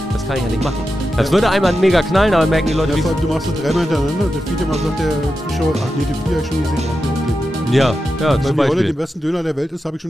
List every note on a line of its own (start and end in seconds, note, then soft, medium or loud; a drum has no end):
0.00 6.22 C3 medium
0.00 6.22 D#3 medium
0.00 6.22 G#3 medium
0.00 6.22 D#4 medium
0.00 0.37 G4 loud
0.10 0.32 G#1 loud
0.10 0.19 G#3 medium
0.10 kick loud
0.10 closed hi-hat medium
0.23 closed hi-hat soft
0.36 0.47 G#1 medium
0.36 0.48 C4 medium
0.36 1.03 D#4 loud
0.36 closed hi-hat loud
0.49 0.60 G#1 loud
0.49 0.61 D#4 medium
0.49 closed hi-hat medium
0.61 0.83 G#1 medium
0.61 0.67 G#4 medium
0.61 snare loud
0.61 closed hi-hat medium
0.75 0.83 D#4 medium
0.75 closed hi-hat soft
0.87 1.09 G#1 medium
0.87 closed hi-hat loud
1.00 1.05 C4 loud
1.00 closed hi-hat medium
1.13 1.34 G#1 medium
1.13 1.22 G#3 medium
1.13 2.17 G#4 loud
1.13 kick loud
1.13 closed hi-hat medium
1.26 1.31 C4 medium
1.26 closed hi-hat soft
1.38 1.49 G#1 medium
1.38 1.47 D#4 medium
1.38 closed hi-hat loud
1.51 closed hi-hat medium
1.64 1.75 G#1 medium
1.64 1.70 G#4 medium
1.64 snare loud
1.64 closed hi-hat medium
1.77 1.86 D#4 medium
1.77 closed hi-hat soft
1.90 2.00 G#1 medium
1.90 1.99 C4 medium
1.90 kick medium
1.90 closed hi-hat loud
2.02 2.12 G#3 loud
2.02 closed hi-hat medium
2.15 2.37 G#1 loud
2.15 2.24 G#3 medium
2.15 2.82 C5 loud
2.15 kick loud
2.15 closed hi-hat medium
2.27 closed hi-hat soft
2.41 2.52 G#1 medium
2.41 2.53 C4 medium
2.41 closed hi-hat loud
2.54 2.65 G#1 loud
2.54 2.66 D#4 medium
2.54 closed hi-hat medium
2.66 2.88 G#1 medium
2.66 2.72 G#4 medium
2.66 snare loud
2.66 closed hi-hat medium
2.79 2.88 D#4 medium
2.79 closed hi-hat soft
2.92 3.14 G#1 medium
2.92 3.59 A#4 loud
2.92 closed hi-hat loud
3.05 3.11 C4 loud
3.05 closed hi-hat medium
3.17 3.39 G#1 medium
3.17 3.27 G#3 medium
3.17 kick loud
3.17 closed hi-hat medium
3.31 3.36 C4 medium
3.31 closed hi-hat soft
3.44 3.54 G#1 medium
3.44 3.53 D#4 medium
3.44 closed hi-hat loud
3.56 closed hi-hat medium
3.69 3.80 G#1 loud
3.69 3.75 G#4 medium
3.69 4.36 A#4 loud
3.69 snare loud
3.69 closed hi-hat medium
3.82 3.91 D#4 medium
3.82 closed hi-hat soft
3.95 4.06 G#1 medium
3.95 4.04 C4 medium
3.95 kick loud
3.95 closed hi-hat loud
4.08 4.17 G#3 loud
4.08 closed hi-hat medium
4.21 4.42 G#1 loud
4.21 4.30 G#3 medium
4.21 kick loud
4.21 closed hi-hat medium
4.33 closed hi-hat soft
4.46 4.57 G#1 medium
4.46 4.59 C4 medium
4.46 5.25 G#4 loud
4.46 closed hi-hat medium
4.58 4.70 G#1 loud
4.58 4.71 D#4 medium
4.58 closed hi-hat medium
4.72 4.93 G#1 medium
4.72 4.77 G#4 medium
4.72 snare loud
4.72 closed hi-hat medium
4.85 4.94 D#4 medium
4.85 closed hi-hat soft
4.97 5.19 G#1 medium
4.97 kick medium
4.97 closed hi-hat loud
5.10 5.16 C4 loud
5.10 closed hi-hat medium
5.23 5.34 G#1 medium
5.23 5.32 G#3 medium
5.23 6.15 F4 loud
5.23 kick loud
5.23 closed hi-hat medium
5.36 5.41 C4 medium
5.36 closed hi-hat medium
5.49 5.70 D#2 loud
5.49 5.58 D#4 medium
5.49 closed hi-hat loud
5.62 closed hi-hat medium
5.74 5.85 G#2 loud
5.74 5.80 G#4 medium
5.74 snare loud
5.74 closed hi-hat medium
5.87 5.96 D#4 medium
5.87 closed hi-hat soft
6.00 6.21 G#1 loud
6.00 6.09 C4 medium
6.00 kick medium
6.00 closed hi-hat medium
6.13 6.22 G#3 loud
6.13 closed hi-hat medium
6.26 6.47 D#2 loud
6.26 8.51 D#3 medium
6.26 8.51 G3 medium
6.26 6.35 G3 medium
6.26 8.51 A#3 medium
6.26 8.51 G4 medium
6.26 6.92 A#4 loud
6.26 kick loud
6.26 closed hi-hat medium
6.38 closed hi-hat soft
6.51 6.62 D#2 medium
6.51 6.64 A#3 medium
6.51 closed hi-hat medium
6.64 6.75 D#2 loud
6.64 6.76 D#4 medium
6.64 closed hi-hat medium
6.76 6.98 D#2 medium
6.76 6.82 G4 medium
6.76 snare loud
6.76 closed hi-hat medium
6.89 6.99 D#4 medium
6.89 closed hi-hat soft
7.02 7.24 D#2 medium
7.02 7.69 G4 loud
7.02 closed hi-hat medium
7.15 7.21 A#3 loud
7.15 closed hi-hat medium
7.28 7.50 D#2 medium
7.28 7.37 G3 medium
7.28 kick loud
7.28 closed hi-hat medium
7.41 7.46 A#3 medium
7.41 closed hi-hat soft
7.54 7.65 D#2 medium
7.54 7.63 D#4 medium
7.54 closed hi-hat loud
7.67 closed hi-hat medium
7.79 7.90 D#2 medium
7.79 8.51 G4 loud
7.79 7.85 G4 medium
7.79 snare loud
7.79 closed hi-hat medium
7.92 8.01 D#4 medium
7.92 closed hi-hat soft
8.05 8.16 D#2 medium
8.05 8.14 A#3 medium
8.05 kick loud
8.05 closed hi-hat medium
8.18 8.27 G3 loud
8.18 closed hi-hat medium
8.31 8.51 D#2 loud
8.31 8.40 G3 medium
8.31 kick loud
8.31 closed hi-hat medium
8.43 closed hi-hat soft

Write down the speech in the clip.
das kann ich ja nicht machen. Das würde einmal mega knallen, aber merken die Leute, Ja, wie vor allem, du machst es dreimal hintereinander und der Feed immer sagt der Zuschauer, ach nee, das Video habe ich schon gesehen, braucht nicht draufklicken. Ja, ja, Weil zum wie Olle den besten Döner der Welt ist, habe ich schon